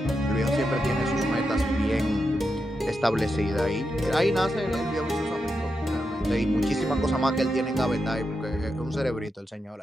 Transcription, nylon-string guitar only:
\new Staff \with { instrumentName = "Nylon-string guitar" } { \clef bass \time 2/4 \key aes \major \tempo 4 = 78 des8 aes8 des8 aes8 | aes8 des8 aes8 des8 | ees8 ees'8 bes8 ees'8 | bes8 ees'8 bes8 ees'8 |
aes8 aes8 aes8 aes8 | ees8 aes8 aes8 aes8 | }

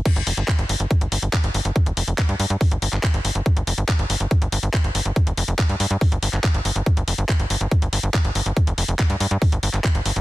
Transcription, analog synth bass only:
\new Staff \with { instrumentName = "Analog synth bass" } { \clef bass \time 4/4 \tempo 4 = 141 r16 g,,16 f,,16 g,,16 r16 g,,16 g,,16 g,,16 r16 g,,16 g,,16 g,,16 r16 g,,16 g,,16 g,,16 | r16 f,,16 f,,16 f,,16 r16 g,16 g,16 g,16 r16 g,,16 g,,16 g,,16 r16 g,,16 g,,16 g,,16 | r16 g,,16 f,,16 g,,16 r16 g,,16 g,,16 g,,16 r16 g,,16 g,,16 g,,16 r16 g,,16 g,,16 g,,16 | r16 f,,16 f,,16 f,,16 r16 g,16 g,16 g,16 r16 g,,16 g,,16 g,,16 r16 g,,16 g,,16 g,,16 |
r16 g,,16 f,,16 g,,16 r16 g,,16 g,,16 g,,16 r16 g,,16 g,,16 g,,16 r16 g,,16 g,,16 g,,16 | r16 f,,16 f,,16 f,,16 r16 g,16 g,16 g,16 r16 g,,16 g,,16 g,,16 r16 g,,16 g,,16 g,,16 | }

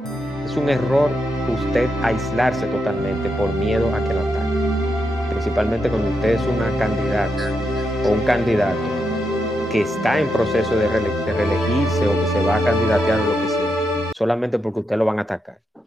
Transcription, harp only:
\new Staff \with { instrumentName = "Harp" } { \time 6/8 \key c \major \tempo 4. = 42 << { c16 g16 c'16 e'16 g'16 e'16 g'16 e'16 g'16 e'16 c'16 g16 | d16 d'16 g16 f'16 g'16 f'16 g'16 f'16 g'16 f'16 g16 d'16 | c16 g16 c'16 e'16 g'16 e'16 g'16 e'16 g'16 e'16 c'16 g16 | e,16 e16 c'16 e'16 g'16 e'16 g'16 e'16 g'16 e'16 c'16 e16 |
\key d \dorian f,16 f16 a16 d'16 a'16 d'16 a'16 d'16 a'16 d'16 a16 f16 | } \\ { <c' e'>2. | r2. | r2. | r2. |
r2. | } >> }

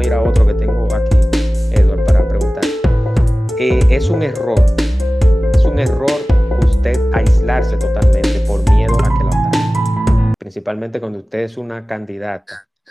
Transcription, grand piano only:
\new Staff \with { instrumentName = "Grand piano" } { \time 4/4 \key a \minor \tempo 4 = 139 a'8 b'8 a'8 b'8 c''8 c''4. | a'8 c''8 b'8 gis'8 a'8 b'8 b'4 | a'8 b'8 a'8 b'8 c''8 d''4 c''8 | a'8 c''8 b'8 gis'8 r8 b'8 b'4 |
a'8 b'8 a'8 b'8 c''8 c''4. | a''8 c'''8 b''8 gis''8 a''8 b''8 b''4 | }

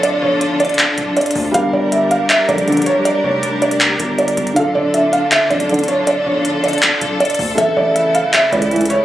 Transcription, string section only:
\new Staff \with { instrumentName = "String section" } { \time 4/4 \key d \minor \tempo 4 = 159 << { a'1 | d'1~ | d'1 | a'1~ |
a'1~ | a'1 | } \\ { <d d' f'>1 | <g g' bes'>1~ | <g g' bes'>1 | <d d' f'>1~ |
<d d' f'>1 | <cis e'>1 | } >> }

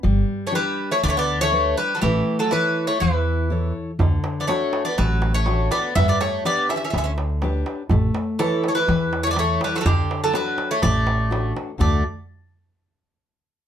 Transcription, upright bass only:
\new Staff \with { instrumentName = "Upright bass" } { \clef bass \time 4/4 \key d \major \tempo 4 = 123 g,,8 r4. d,2 | a,,8 r4. e,2 | d,8 r4. a,,2 | g,,8 r4. d,2 |
a,,8 r4. e,2 | d,8 r4. a,,2 | d,8 r2. r8 | }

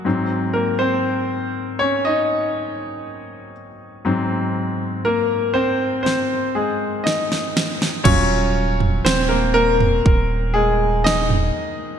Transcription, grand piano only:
<<
  \new Staff \with { instrumentName = "Grand piano" } { \time 4/4 \key aes \mixolydian \tempo 4 = 60 r8 <bes bes'>16 <c' c''>4 <des' des''>16 <ees' ees''>4. r8 | r4 <bes bes'>8 <c' c''>8 <c' c''>8 <aes aes'>8 <ees' ees''>4 | des''4 <c' c''>16 <bes bes'>16 <bes bes'>4 <aes aes'>8 <ees' ees''>4 | }
  \new Staff \with { instrumentName = "Grand piano" } { \clef bass \time 4/4 \key aes \mixolydian <aes, ges c'>8 r2. r8 | <aes, ges c'>1 | <ges des' f'>1 | }
>>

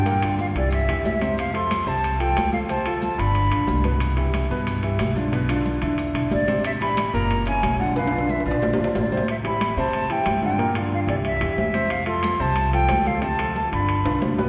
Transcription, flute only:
\new Staff \with { instrumentName = "Flute" } { \time 4/4 \key a \minor \tempo 4 = 182 g''4 f''8 d''8 e''4 e''4 | f''8 c'''4 a''4 g''4 f''8 | a''4 a''8 b''2 r8 | r1 |
r2. d''4 | e''8 b''4 bes''4 gis''4 fis''8 | f''4 e''8 d''4. d''4 | e''8 b''4 a''4 g''4 g''8~ |
g''4 f''8 d''8 e''4 e''4 | f''8 c'''4 a''4 g''4 f''8 | a''4 a''8 b''2 r8 | }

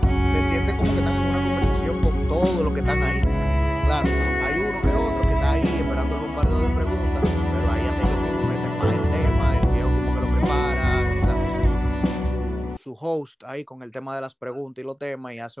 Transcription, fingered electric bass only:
\new Staff \with { instrumentName = "Fingered electric bass" } { \clef bass \time 4/4 \key cis \phrygian \tempo 4 = 75 fis,,4 fis,,2~ fis,,8 b,,8 | cis,8. cis,8. gis,,4 cis,4. | e,4 e,2~ e,8 a,,8 | b,,8. b,,8. fis,,4 b,,4. | }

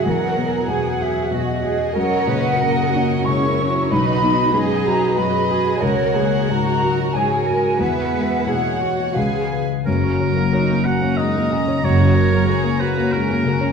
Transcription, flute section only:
\new Staff \with { instrumentName = "Flute section" } { \time 3/4 \key cis \dorian \tempo 4 = 92 fis''8. ais''16 gis''16 fis''16 e''8 dis''4 | fis''2 cis'''4 | b''4. ais''8 b''4 | cis''4 ais''4 gis''4 |
fis''2 eis''4 | \key fis \major r2. | r2. | }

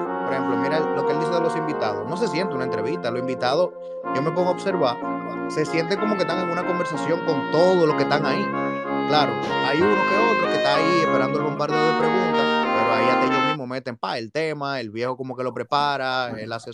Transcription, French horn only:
\new Staff \with { instrumentName = "French horn" } { \time 6/8 \key bes \minor \tempo 4. = 62 bes'2. | a'4. c''8 a'8 c''8 | des'8 des'8 des'8 des'8 des'8 des'8 | ees'8 ees'8 ees'8 des'8 des'8 des'8 |
des'8 des'8 des'8 des'8 des'8 des'8 | ees'8 ees'8 ees'8 des'8 des'8 des'8 | bes4. c'4. | }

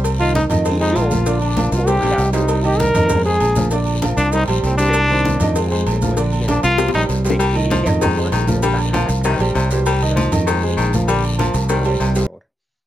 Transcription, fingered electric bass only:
\new Staff \with { instrumentName = "Fingered electric bass" } { \clef bass \time 4/4 \key c \minor \tempo 4 = 195 c,4. f,4. bes,,4~ | bes,,4. c,4 bes,,8 c,4~ | c,4. f,4. bes,,4~ | bes,,4. c,4 bes,,8 c,4~ |
c,4. f,4. bes,,4~ | bes,,4. c,4 bes,,8 c,4~ | c,4. f,4. bes,,4~ | bes,,4. c,4 bes,,8 c,4~ |
c,4. f,4. bes,,4~ | bes,,4. c,4. c,4 | }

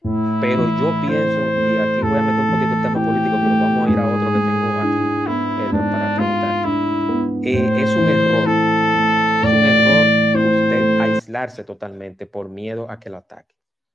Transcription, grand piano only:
\new Staff \with { instrumentName = "Grand piano" } { \time 4/4 \key a \minor \tempo 4 = 65 a,8 e8 <c' e'>8 a8 a,8 e8 <c' e'>8 a8 | gis,8 gis8 <d' e'>8 b8 gis,8 gis8 <d' e'>8 b8 | a,8 e8 <c' e'>8 a8 a,8 e8 <c' e'>8 a8 | }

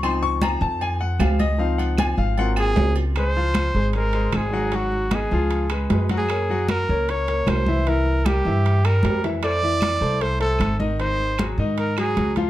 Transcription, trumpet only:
\new Staff \with { instrumentName = "Trumpet" } { \time 4/4 \key des \major \tempo 4 = 153 r1 | r2 r8 aes'4 r8 | c''2 bes'4 aes'4 | ges'4 aes'4. r8 \tuplet 3/2 { r4 aes'8~ } |
aes'4 bes'4 des''4 c''4 | bes'4 g'4. bes'4 r8 | d''2 c''8 a'4 r8 | c''4. r8 bes'8 aes'4 r8 | }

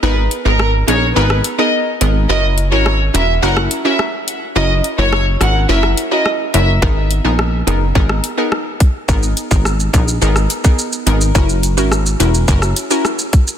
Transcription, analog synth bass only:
\new Staff \with { instrumentName = "Analog synth bass" } { \clef bass \time 4/4 \key gis \minor \tempo 4 = 106 gis,,8 r16 gis,,8. ais,,8 gis,,8 r4 gis,,8 | fis,,8. gis,,8. e,,8 fis,,8 r4. | fis,,8 r16 fis,,8. gis,,8 fis,,8 r4 fis,,8 | gis,,8. ais,,8. fis,,8 gis,,8 r4. |
gis,,8 r16 gis,,8. ais,,8 gis,,8 r4 gis,,8 | fis,,8. gis,,8. e,,8 fis,,8 r4. | }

